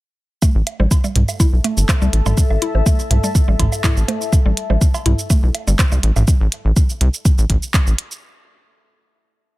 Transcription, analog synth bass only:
0.55 A1
0.80 A1
1.16 C2
1.53 B1
1.77 G1
2.02 C2
2.13 A1
2.26 A1
2.50 A1
2.75 A1
3.10 C2
3.48 A1
3.59 A1
3.97 A1
4.46 A1
4.70 A1
5.06 C2
5.43 B1
5.67 G1
5.92 C2
6.03 A1
6.16 A1
6.41 A1
6.65 A1
7.01 C2
7.38 A1
7.50 A1
7.87 A1

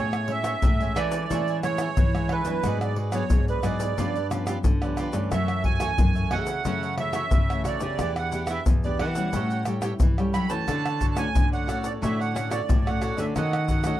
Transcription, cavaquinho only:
Already playing: A4 C#5 E5 G#5
0.29 A4 C#5 E5 G#5
0.45 A4 C#5 E5 G#5
0.81 C#5 E5 G#5
0.96 A4 E5 G#5
1.31 A4 C#5 E5 G#5
1.49 C#5 E5 G#5
1.64 A4 C#5 E5 G#5
1.80 A4 C#5 E5 G#5
2.16 C#5 E5 G#5
2.31 A4 C#5 E5 G#5
2.48 C#5 E5 G#5
2.65 F#4 G#4 B4 D5
2.97 F#4 G#4 B4 D5
3.13 F#4 G#4 B4 D5
3.49 G#4 B4 D5
3.63 F#4 G#4 B4 D5
3.98 F4 G4 B4 D5
4.15 G4 B4 D5
4.32 F4 G4 B4 D5
4.48 F4 G4 B4 D5
4.83 G4 B4 D5
4.98 F4 G4 B4 D5
5.14 G4 B4 D5
5.32 F#4 A4 C#5 E5
5.64 F#4 A4 C#5 E5
5.80 F#4 A4 C#5 E5
6.15 A4 C#5 E5
6.31 F#4 A4 C#5 E5
6.65 F#4 A4 C#5 E5
6.83 A4 C#5 E5
6.98 F#4 A4 C#5 E5
7.14 F#4 A4 C#5 E5
7.50 A4 C#5 E5
7.64 F#4 A4 C#5 E5
7.81 A4 C#5 E5
8.00 E4 G4 B4 D5
8.33 E4 G4 B4 D5
8.50 E4 G4 B4 D5
8.84 G4 B4 D5
8.99 E4 G4 B4 D5
9.34 G4 A4 C#5 G5
9.52 A4 C#5 G5
9.67 G4 A4 C#5 G5
9.82 G4 A4 C#5 G5
10.19 A4 C#5 G5
10.34 G4 A4 C#5 G5
10.49 A4 C#5 G5
10.67 F#4 A4 C#5 D5
11.00 F#4 A4 C#5 D5
11.17 F#4 A4 C#5 D5
11.52 A4 C#5 D5
11.67 F#4 A4 C#5 D5
12.02 F#4 A4 C#5 D5
12.19 A4 C#5 D5
12.35 F#4 A4 C#5 D5
12.50 F#4 A4 C#5 D5
12.86 A4 C#5 D5
13.01 F#4 A4 C#5 D5
13.17 A4 C#5 D5
13.35 F#4 A4 C#5 D#5
13.69 F#4 A4 C#5 D#5
13.86 F#4 A4 C#5 D#5

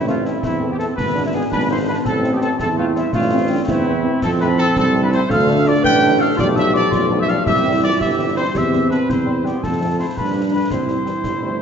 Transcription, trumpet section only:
0.07 F4
0.26 E4
0.44 E4
0.72 G4
0.78 A4
0.95 B4
1.26 E4
1.34 G#4
1.51 B4
1.70 C5
1.88 B4
2.07 A4
2.34 G4
2.42 A4
2.61 A4
2.78 F4
2.96 E4
3.13 F4
3.69 E4
4.23 A4
4.40 B4
4.57 A4
4.77 A4
5.03 B4
5.12 C5
5.30 F5
5.67 D5
5.84 G5
6.20 F5
6.38 D5
6.58 E5
6.75 D5
6.93 D5
7.22 E5
7.29 F5
7.46 E5
7.82 D5
8.00 E5
8.36 C5
8.55 E5
8.90 B4
9.08 C5
9.45 G4
9.63 A4
9.99 C5
10.17 B4
10.53 B4
10.73 C5

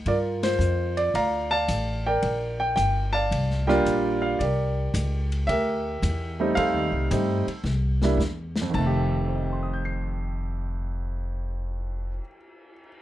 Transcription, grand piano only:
0.07 F4 A#4 D5
0.43 F4 C5
0.97 D5
1.15 D5 F5 A#5
1.51 D5 F5 A5
2.06 A#4 D5 G5
2.60 G5
2.76 G5
3.13 D5 F5 A5
3.67 G3 A#3 D4 F4 A#4 D5 G5
4.22 F5
4.39 G4 A#4 D5
5.47 G4 A#4 E5
6.40 G3 A3 C4 D#4
6.55 A4 C5 F5
7.11 G3 A3 C4 D#4
8.02 G3 A#3 D4 E4
8.62 F2
8.70 D#3
8.75 A5
8.79 A3
8.86 G4
9.28 C5
9.35 D#5
9.43 G5
9.53 C6
9.63 D#6
9.73 G6
9.85 C7

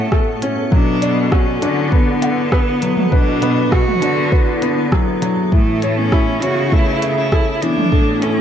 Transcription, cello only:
Already playing: A3
0.73 D4
1.32 C#4
1.92 B3
3.12 D4
3.72 F#4
5.52 A3
5.97 C#4
6.42 F#4
6.72 E4
7.17 E4
7.62 D4
8.22 C#4

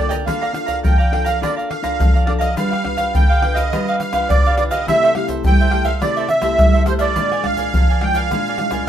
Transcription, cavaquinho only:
0.09 A#4 D5 G5
0.26 A4 D5 F5 A#5
0.41 D5 F5 A#5
0.53 muted cavaquinho stroke
0.66 D5 F5 A#5
0.83 A4 D5 F5 A#5
0.98 D5 F5 A#5
1.24 D5 F5 A#5
1.41 A4 D5 F5 A#5
1.56 D5 F5 A#5
1.70 muted cavaquinho stroke
1.83 D5 F5 A#5
2.14 D5 F5 A#5
2.38 D5 F5 A#5
2.56 D4 G4 B4 F5
2.70 G4 B4 F5
2.97 G4 B4 F5
3.13 D4 G4 B4 F5
3.29 G4 B4 F5
3.55 G4 B4 F5
3.73 D4 G4 B4 F5
3.88 G4 B4 F5
4.02 muted cavaquinho stroke
4.14 G4 B4 F5
4.46 G4 B4 F5
4.71 G4 B4 F5
4.87 E4 A4 C5 E5
5.03 A4 C5 E5
5.15 muted cavaquinho stroke
5.28 A4 C5 E5
5.46 E4 A4 C5 E5
5.61 A4 C5 E5
5.85 A4 C5 E5
6.02 E4 A4 C5 E5
6.17 A4 C5 E5
6.28 muted cavaquinho stroke
6.41 A4 C5 E5
6.73 A4 C5 E5
6.99 A4 C5 E5
7.16 D4 A#4 D5 G#5
7.32 A#4 D5 G#5
7.45 muted cavaquinho stroke
7.57 A#4 D5 G#5
7.75 D4 A#4 D5 G#5
7.90 A#4 D5 G#5
8.16 A#4 D5 G#5
8.34 D4 A#4 D5 G#5
8.49 A#4 D5 G#5
8.60 muted cavaquinho stroke
8.73 A#4 D5 G#5

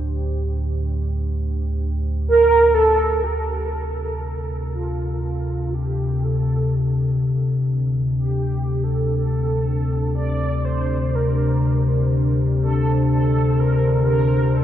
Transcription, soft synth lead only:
2.28 A#4
2.74 A4
3.24 G4
4.73 F4
5.23 F4
5.74 G4
6.23 A4
8.18 G4
8.84 A4
9.16 A4
10.15 D5
10.65 C5
11.15 A#4
12.62 A4
13.12 A4
13.60 A#4
14.09 A#4
14.56 A4

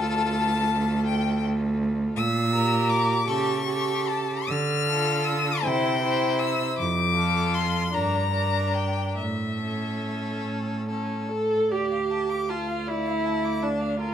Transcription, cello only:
Already playing: D2
2.17 A#2
3.27 C#3
4.48 D3
5.64 C3
6.78 F2
7.93 G2
9.17 A2
10.47 A2
11.71 D2

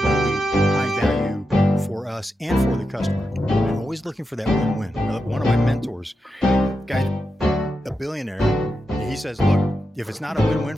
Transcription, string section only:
0.03 B3 D4 G4
0.52 B3 D4 G4
1.02 B3 D4 G4
1.52 A#3 D4 G4
2.50 A#3 C4 E4
2.99 A#3 C4 E4
3.48 A3 C#4 G4
4.46 A3 D4 G4
4.95 A3 D4 G4
5.44 A#3 D4 G4
6.42 C4 D#4 G4
6.92 C4 D#4 G4
7.41 A3 D4 F#4
8.40 A3 D4 F#4
8.89 A3 D4 F#4
9.39 A#3 F4 G4
10.37 C4 D#4 A4

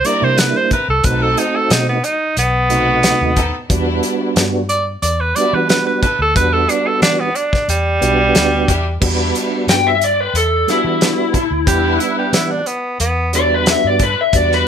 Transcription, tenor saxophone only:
0.06 D5
0.24 C5
0.38 B4
0.57 C5
0.73 B4
0.90 A4
1.05 B4
1.23 A4
1.39 D#4
1.56 A4
1.72 D#4
1.89 B3
2.05 D#4
2.39 B3
4.70 D5
5.03 D5
5.21 B4
5.36 D5
5.54 B4
5.70 B4
5.87 B4
6.03 B4
6.22 A4
6.36 B4
6.53 A4
6.70 D4
6.87 A4
7.02 D4
7.20 B3
7.36 D4
7.70 G3
11.68 G4
12.00 E4
12.19 G4
12.33 E4
12.51 D4
12.67 B3
13.00 B3

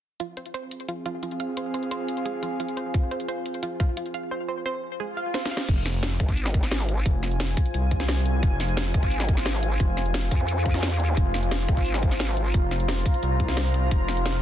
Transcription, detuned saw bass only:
5.68 F1
7.06 F1
7.74 C2
8.43 F1
9.80 F1
11.17 F1
12.54 F1
13.23 C2
13.91 F1

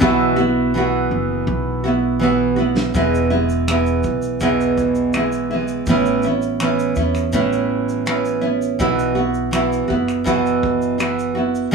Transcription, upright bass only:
0.02 B1
1.11 F#1
1.47 B1
2.94 E1
4.04 B1
5.87 A1
6.97 E2
7.33 A1
8.80 B1
9.90 F#1

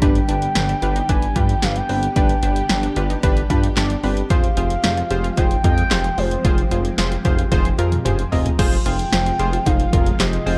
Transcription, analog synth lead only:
0.02 G5
1.09 G#5
1.36 G5
1.63 F5
1.76 G5
2.16 G5
4.31 F5
5.38 G5
5.65 G5
6.18 C5
8.86 G5
9.66 F5
10.20 D#5

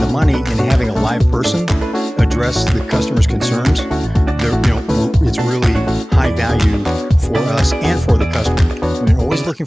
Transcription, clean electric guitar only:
0.09 muted clean electric guitar stroke
0.34 D4 A4 B4
0.83 muted clean electric guitar stroke
0.95 muted clean electric guitar stroke
1.44 D4 A4 D5
1.81 D4 A4 B4
1.93 D4 F#4 C#5
2.30 D4 F#4 C#5
2.80 muted clean electric guitar stroke
2.92 muted clean electric guitar stroke
3.41 D4 F#4 C#5
3.78 D4 F#4 C#5
4.03 muted clean electric guitar stroke
4.27 D4 F#4 D5
4.77 muted clean electric guitar stroke
4.89 muted clean electric guitar stroke
5.38 D4 F#4 A4
5.75 D4 F#4 C#5
5.99 muted clean electric guitar stroke
6.24 E4 G#4 D5
6.73 muted clean electric guitar stroke
6.86 muted clean electric guitar stroke
7.35 E4 G#4 D5
7.71 E4 G#4 D5
7.96 muted clean electric guitar stroke
8.21 E4 G#4 D5
8.70 muted clean electric guitar stroke
8.82 muted clean electric guitar stroke
9.31 E4 G#4 D5

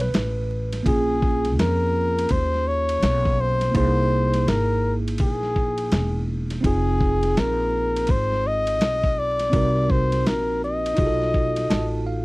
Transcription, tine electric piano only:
0.01 B4
0.83 A#3 C#4 F4
0.88 G#4
3.71 A#3 D#4
3.75 E4 G#4
6.61 C4 D#4 F4
6.67 G#4
9.50 C4 D#4 F#4
9.56 A#4
10.94 D#4 F4 F#4
11.00 G#4
11.06 A4
11.70 A5
12.06 F5

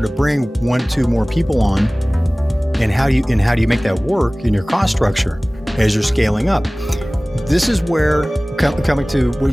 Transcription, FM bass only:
0.92 G1
1.04 A1
1.28 A1
1.77 A1
2.14 E2
2.38 D2
2.99 A1
3.23 A1
3.72 A1
4.82 A2
4.94 F1
5.18 F1
5.67 F1
6.04 C2
6.28 A#1
6.89 F1
7.14 F1
7.62 F1
8.72 D#1
8.84 F1
9.09 F1

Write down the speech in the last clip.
to bring one, two more people on? And how do you and how do you make that work in your cost structure as you're scaling up? this is where coming to what